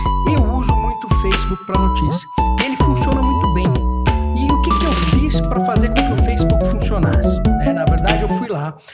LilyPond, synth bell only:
\new Staff \with { instrumentName = "Synth bell" } { \time 4/4 \key fis \minor \tempo 4 = 142 b''4. a''4 cis'''8 e'''4 | b''4. a''4 b''8 a''8 b''8 | b''4. a''4 b''8 d'''4 | r1 |
r1 | }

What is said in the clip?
Eu uso muito o Facebook para notícia. E ele funciona muito bem. E o que, que eu fiz para fazer com que o Facebook funcionasse? Né? Na verdade, eu fui lá